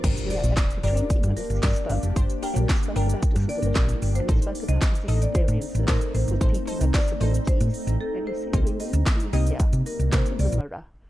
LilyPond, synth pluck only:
\new Staff \with { instrumentName = "Synth pluck" } { \time 4/4 \key g \minor \tempo 4 = 113 <d' g' bes'>4~ <d' g' bes'>16 r16 <d' g' bes'>4~ <d' g' bes'>16 r16 <d' g' bes'>4 | <d' g' c''>8 <d' g' bes'>4 <d' g' bes'>4. r4 | <ees' a' c''>4~ <ees' a' c''>16 r16 <ees' a' ees''>4~ <ees' a' ees''>16 r16 <ees' a' c''>4 | <ees' a' c''>8 <ees' a' c''>4 <ees' a' c''>4. r4 |
<bes c' ees' g' c''>4~ <bes c' ees' g' c''>16 r16 <bes c' ees' g' ees''>4~ <bes c' ees' g' ees''>16 r16 <bes c' ees' g' bes'>4 | }